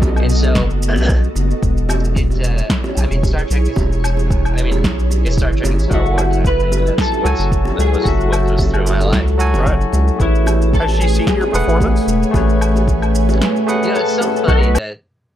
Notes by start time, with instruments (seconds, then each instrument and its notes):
Already playing: analog synth bass B1, ambient pad B3 F#4 A4 D#5
0.02 kick, high bongo, shaker
0.16 low woodblock, shaker
0.29 shaker
0.42 high bongo, shaker
0.55 analog synth bass F#1, kick, snare, shaker
0.70 shaker
0.82 shaker
0.96 analog synth bass B1, high bongo, shaker
1.09 kick, shaker
1.24 shaker
1.35 analog synth bass F#1, high bongo, shaker
1.51 shaker
1.62 analog synth bass E1, ambient pad E4 G#4 C#5, kick, shaker
1.77 shaker
1.89 high bongo, low woodblock, shaker
2.04 shaker
2.16 kick, shaker
2.30 high bongo, shaker
2.44 shaker
2.58 shaker
2.70 kick, snare, shaker
2.84 high bongo, shaker
2.97 analog synth bass B1, shaker
3.11 analog synth bass E1, shaker
3.23 kick, high bongo, shaker
3.39 shaker
3.50 analog synth bass B1, shaker
3.65 shaker
3.76 analog synth bass E1, kick, high bongo, shaker
3.92 shaker
4.04 low woodblock, shaker
4.17 high bongo, shaker
4.30 kick, shaker
4.45 low woodblock, shaker
4.58 shaker
4.72 high bongo, shaker
4.84 analog synth bass B1, kick, snare, shaker
4.99 shaker
5.11 high bongo, shaker
5.25 analog synth bass E1, shaker
5.38 kick, shaker
5.52 analog synth bass G#1, shaker
5.64 analog synth bass F#1, ambient pad F#4 A4, high bongo, shaker
5.79 analog synth bass A1, shaker
5.88 analog synth bass F#1, tine electric piano F#3 F#4, kick, shaker
5.92 clean electric guitar F#4, tine electric piano A4 E5
6.06 shaker
6.18 high bongo, low woodblock, shaker
6.33 shaker
6.44 clean electric guitar B4, kick, shaker
6.60 shaker
6.72 high bongo, shaker
6.87 shaker
6.98 clean electric guitar A4, kick, snare, shaker
7.12 high bongo, shaker
7.23 analog synth bass C#2, tine electric piano F#3 F#4 A4 G#5, shaker
7.39 analog synth bass F#1, shaker
7.52 kick, shaker
7.65 high bongo, shaker
7.78 analog synth bass C#2, clean electric guitar G#4, shaker
7.94 shaker
8.02 analog synth bass F#1, tine electric piano F#3 F#4, kick, high bongo
8.06 clean electric guitar F#4, tine electric piano A4 E5, shaker
8.20 shaker
8.33 low woodblock, shaker
8.48 shaker
8.58 kick, high bongo, shaker
8.74 low woodblock, shaker
8.87 shaker
9.00 high bongo, shaker
9.12 analog synth bass C#2, kick, snare, shaker
9.28 shaker
9.38 tine electric piano F#3 F#4 A4 G#5, shaker
9.54 analog synth bass F#1, high bongo, shaker
9.66 kick, shaker
9.81 shaker
9.92 analog synth bass C#2, high bongo, shaker
10.08 shaker
10.16 analog synth bass A1, tine electric piano A3 G#4, kick, shaker
10.20 ambient pad A3 B4 C#5 G#5, clean electric guitar E4, tine electric piano B4 C#5
10.35 shaker
10.46 high bongo, low woodblock, shaker
10.62 shaker
10.73 clean electric guitar A4, kick, shaker
10.88 high bongo, shaker
11.01 clean electric guitar G#4, shaker
11.15 shaker
11.27 kick, snare, shaker
11.41 high bongo, shaker
11.52 analog synth bass E1, tine electric piano A3 G#4 B4 F#5, shaker
11.68 analog synth bass A1, shaker
11.80 kick, high bongo, shaker
11.96 shaker
12.07 analog synth bass E1, shaker
12.23 shaker
12.31 analog synth bass A1, tine electric piano A3 G#4, kick, high bongo
12.35 tine electric piano B4 C#5, shaker
12.49 shaker
12.61 low woodblock, shaker
12.76 high bongo, shaker
12.87 kick, shaker
13.02 low woodblock, shaker
13.15 shaker
13.29 high bongo, shaker
13.41 snare, shaker
13.56 shaker
13.67 tine electric piano A3 G#4 B4 F#5, high bongo, shaker
13.83 shaker
13.95 clean electric guitar A4, shaker
14.10 shaker
14.21 high bongo, shaker
14.36 shaker
14.45 analog synth bass B1, tine electric piano B3 F#4, ambient pad B3 F#4, harp F#4, kick, shaker
14.49 ambient pad A4 D#5, tine electric piano A4 D#5, clean electric guitar B4
14.63 shaker
14.75 low woodblock